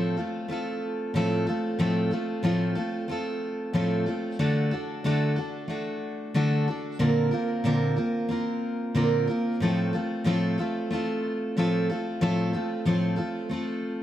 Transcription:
steel-string acoustic guitar
Already playing: A2 F3 A3 C4 F4 A4
0.17 A3 C4 F4 A4
0.48 A3 C4 F4 A4
1.14 A2 F3 A3 C4 F4 A4
1.47 A3 C4 F4 A4
1.79 A2 F3 A3 C4 F4 A4
2.11 A3 C4 F4 A4
2.43 A2 F3 A3 C4 F4 A4
2.75 A3 C4 F4 A4
3.08 A3 C4 F4 A4
3.73 A2 F3 A3 C4 F4 A4
4.06 A3 C4 F4 A4
4.39 D3 A3 D4 F#4 A4
4.71 D4 F#4 A4
5.04 D3 A3 D4 F#4 A4
5.36 D4 F#4 A4
5.68 A3 D4 F#4 A4
6.34 D3 A3 D4 F#4 A4
6.68 D4 F#4 A4
6.99 A#2 D3 A#3 C4 F4 A#4
7.31 A#3 C4 F4 A#4
7.64 A#2 D3 A#3 C4 F4 A#4
7.96 A#3 C4 F4 A#4
8.29 A#3 C4 F4 A#4
8.95 A#2 D3 A#3 C4 F4 A#4
9.27 A#3 C4 F4 A#4
9.60 A2 F3 A3 C4 F4 A4
9.93 A3 C4 F4 A4
10.24 A2 F3 A3 C4 F4 A4
10.58 A3 C4 F4 A4
10.91 A3 C4 F4 A4
11.57 A2 F3 A3 C4 F4 A4
11.90 A3 C4 F4 A4
12.21 A2 F3 A3 C4 F4 A4
12.53 A3 C4 F4 A4
12.85 A2 F3 A3 C4 F4 A4
13.16 A3 C4 F4 A4
13.49 A3 C4 F4 A4

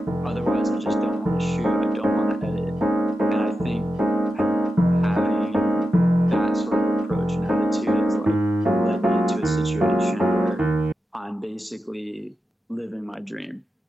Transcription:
grand piano
0.07 F1
0.46 G#3 A#3 C4 C#4 D#4
0.86 G#3 A#3 C4 C#4 D#4
1.25 F1
1.64 G#3 A#3 C4 C#4 D#4
2.03 G#3 A#3 C4 C#4 D#4
2.42 F1
2.81 G#3 A#3 C4 C#4 D#4
3.20 G#3 A#3 C4 C#4 D#4
3.60 F1
3.99 G#3 A#3 C4 C#4 D#4
4.39 G#3 A#3 C4 C#4 D#4
4.77 F1 F2
5.16 G#3 A#3 C4 C#4 D#4
5.54 G#3 A#3 C4 C#4 D#4
5.93 F1 F2
6.32 G#3 A#3 C4 C#4 D#4
6.71 G#3 A#3 C4 C#4 D#4
7.10 F1
7.49 G#3 A#3 C4 C#4 D#4
7.87 G#3 A#3 C4 C#4 D#4
8.26 G#2
8.65 F#3 G#3 A#3 C#4 F4
9.03 F#3 G#3 A#3 C#4 F4
9.43 D#2
9.80 F#3 G#3 A#3 C#4 F4
10.20 F#3 G#3 A#3 C#4 F4
10.59 D#2

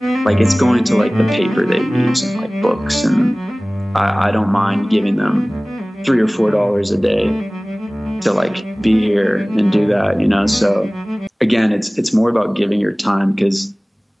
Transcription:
cello
0.00 B3
0.15 C4
0.28 G2
0.45 C4
0.59 G3
0.72 A3
0.86 G3
1.01 B3
1.12 A2
1.28 D4
1.40 F#3
1.53 B3
1.65 F#3
1.79 C4
1.91 B2
2.07 C4
2.20 G3
2.35 A3
2.50 G3
2.63 B3
2.77 D2
2.94 D4
3.08 F#3
3.21 B3
3.36 F#3
3.50 C4
3.63 G2
4.53 A2
4.70 C4
4.86 A3
5.03 B3
5.18 A3
5.36 B3
5.50 D2
5.68 B3
5.81 F#3
5.96 G3
6.08 F#3
6.22 A3
6.33 F#3
6.47 D3
6.61 B2
6.74 G2
6.88 F#2
7.01 E2
7.14 D2
7.27 A3
7.40 G3
7.52 F#3
7.66 G3
7.80 A3
7.91 D2
8.06 A3
8.19 F#3
8.34 G3
8.48 F#3
8.63 G3
8.77 C#2
8.92 B3
9.07 G3
9.21 A3
9.35 G3
9.49 A3
9.61 F#3
9.73 D3
9.87 B2
10.01 G2
10.14 F#2
10.27 E2
10.39 D2
10.53 B3
10.67 F#3
10.81 G3
10.93 F#3
11.07 A3
11.19 G3

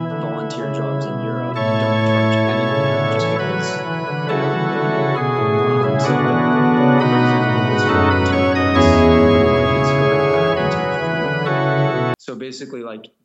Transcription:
pipe organ
Already playing: E4
0.11 D3
0.60 C#3
1.07 B2
1.56 A2 E4 A4 C#5
2.48 B2
2.70 C#3
2.93 D3
3.16 E3
3.39 F#3 B4
3.84 E3
4.07 D3
4.29 C#3 E4 F#4 A4
4.51 E3
4.73 D3
4.95 C#3
5.16 B2 G#4
5.38 A2
5.60 B2
5.83 C#3 E4
6.04 D3 B3 D4 F#4
6.29 E3
6.53 D3
6.78 C#3
7.00 B2 D#4 F#4 B4
7.45 A2
7.67 G#2
7.88 F#2 D#4 F#4 A4
8.10 B4
8.32 C#5
8.55 D#5
8.75 E2 E4 G#4 C#5
9.20 G#2
9.42 B2
9.65 C#3
10.11 D3
10.34 E3
10.56 F#3 B4
11.01 E3
11.24 D3
11.46 C#3 E4 F#4 A4
11.93 B2

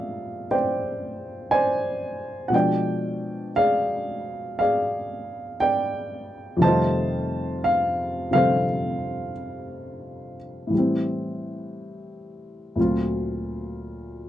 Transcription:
upright piano
Already playing: A#2 F3 G#3 A#3 C4 D4 G4 G#4 D5 E5 F5
0.51 C5 D5 G5
1.51 C5 D5 G#5
2.48 B2 F3 F#5
2.53 G#3 D4 D5 G5
3.56 G#4 D5 F5
4.59 G#4 D5 F5
5.60 D5 G5
6.57 F2 C3
6.61 D#3 G3 C5 D#5 A5
6.66 A3 F4
7.64 F5
8.31 C3 D3 F3 G3 C4 C5 F5
8.35 A4
10.67 A2 E3
10.74 G3 C4
12.76 D2 A#2 F#3 C4
12.81 F4

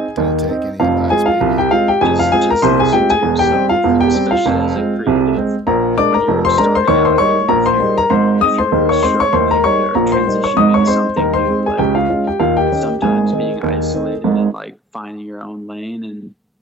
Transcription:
upright piano
Already playing: G#4 G#5
0.17 D#2 D#3
0.49 C4 D#4
0.80 F1 F2 F4 F5
1.10 G#3 C4 F4 G#4 G#5
1.26 F4 F5
1.40 C2 C3
1.58 G4 G5
1.71 G#3 C4 F4 F5
1.88 G4 G5
2.01 F1 F2 G#4 G#5
2.19 F4 F5
2.32 G#3 C4 F4 G#4 G#5
2.50 A#4 A#5
2.62 C2 C3 C5 C6
2.80 G#4 G#5
2.93 G#3 C4 F4 G4 G5
3.10 G#4 G#5
3.23 E1 E2
3.39 G4 G5
3.53 G3 C4
3.69 F4 F5
3.84 E1 E2
4.01 G4 G5
4.14 G3 C4
4.31 F4 F5
4.46 F1 F2
4.76 G#3 C4
5.07 C2 C3
5.37 G#3 C4
5.67 A#1 A#2 A#4 A#5
5.98 G#3 A#3 D4 D5 D6
6.14 A#4 A#5
6.28 F1 F2
6.45 C5 C6
6.58 G#3 A#3 D4 A#4 A#5
6.75 C5 C6
6.88 D#2 D#3 C#5 C#6
7.05 C5 C6
7.18 G3 A#3 D#4 C#5 C#6
7.48 A#1 A#2 A#4 A#5
7.66 C5 C6
7.79 G3 A#3 D#4
7.98 A#4 A#5
8.10 G#1 G#2 C5 C6
8.41 G#3 C4 D#4 D#5 D#6
8.58 C5 C6
8.72 D#2 D#3
8.89 C#5 C#6
9.03 G#3 C4 D#4 C5 C6
9.20 C#5 C#6
9.33 D#2 D#3 C5 C6
9.51 A#4 A#5
9.64 G3 A#3 D#4 C#5 C#6
9.95 A#1 A#2 A#4 A#5
10.12 C5 C6
10.26 G3 A#3 D#4
10.44 C#5 C#6
10.57 G#1 G#2 D#5 D#6
10.74 C#5 C#6
10.87 G#3 C4 D#4 C5 C6
11.17 D#2 D#3 A#4 A#5
11.34 C5 C6
11.48 G#3 C4 D#4
11.66 G#4 G#5
11.78 C#2 C#3 G4 G5
11.95 F4 F5
12.09 G#3 C#4 F4
12.27 G4 G5
12.40 D#2 D#3 F4 F5
12.57 G4 G5
12.72 D#3 C#4 D#4
13.02 G#1 G#2 G#4 G#5
13.33 D#3 C4 D#4
13.63 D#2 D#3
13.94 D#3 C4 D#4
14.24 G#1 G#2

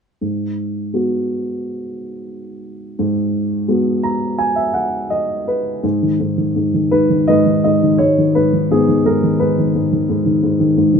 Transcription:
grand piano
0.21 G#2
0.94 G#3 B3 F#4
2.99 G#2
3.68 G#3 B3 F#4
4.03 A#5
4.38 G#5
4.56 E5
4.74 F#5
5.10 D#5
5.48 B4
5.83 G#2
6.03 D#3
6.20 G#2
6.38 D#3
6.56 G#2
6.74 D#3
6.91 G#2 B4
7.10 D#3
7.28 G#2 B4 D#5
7.46 D#3
7.64 G#2 D#5
7.83 D#3
7.98 G#2 C#5
8.18 D#3
8.35 G#2 B4
8.53 D#3
8.71 G#2 B3 G#4
8.88 D#3
9.05 G#2 A#4
9.24 D#3
9.40 G#2 B4
9.58 D#3
9.75 G#2
9.92 D#3
10.09 G#2
10.26 D#3
10.43 G#2
10.60 D#3
10.77 G#2
10.94 D#3

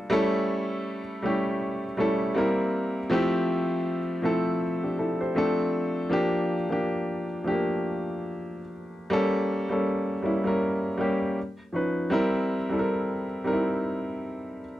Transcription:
grand piano
Already playing: G3 A#3 D4 F4 A4
0.10 G3 A3 C#4 E4 A4
1.22 G3 A3 C#4 E4 G4
1.97 G3 A3 C#4 E4 A4
2.34 G3 A#3 C4 E4 A#4
3.10 F3 A3 C4 E4 G4
4.22 F3 A3 C4 E4 A4
4.83 D4 G4
4.99 E4 A4
5.21 G4 C5
5.35 F3 A3 C4 D4 A4
6.10 F3 A#3 D4 G4
6.69 F3 A#3 D4 G4
7.44 F3 A3 D4 G4
7.52 A#3
9.10 G3 A#3 C#4 A4
9.69 G3 A#3 C#4 A4
10.22 G3 A#3 C#4 E4
10.44 G3 A#3 C#4 A#4
10.97 G3 A#3 C#4 G4
11.73 F3 C#4 D#4 B4
12.10 G3 C4 E4 A#4
12.69 G3 C4 E4 A4
12.79 A#4
13.44 G3 C4 D#4 A#4
13.53 E4

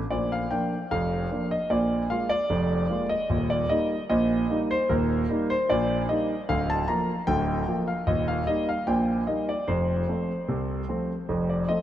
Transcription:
grand piano
0.10 A#1 A#2 D5
0.32 F5
0.51 F3 A#3 D4 G5
0.91 F1 F2 F5
1.31 F3 A#3 D4
1.51 D#5
1.70 A#1 A#2 D5
2.10 G#3 A#3 F4 F5
2.29 D5
2.50 F1 F2
2.89 G#3 A#3 F4
3.09 D#5
3.30 D#1 D#2
3.50 D5
3.69 G3 A#3 D#4 D#5
4.10 A#1 A#2 D#5
4.50 G3 A#3 D#4
4.71 C5
4.89 D#1 D#2 A#4
5.29 G3 A#3 D#4
5.50 C5
5.70 A#1 A#2 D5
6.09 G3 A#3 D#4 D#5
6.49 D1 D2 F5
6.70 A5
6.88 F3 A#3 F4 A#5
7.27 D1 D2 G5
7.67 F3 A#3 F4
7.88 F5
8.07 D#1 D#2 D#5
8.28 F5
8.47 G3 A#3 D#4 D#5
8.69 F5
8.87 A#1 A#2 G5
9.27 G3 A#3 D#4 D#5
9.49 D5
9.68 F1 F2 C5
10.08 F3 A3 C4
10.48 C2 C3
10.89 F3 A3 C4
11.29 F1 F2
11.49 D5
11.69 F3 A3 C4 D#5

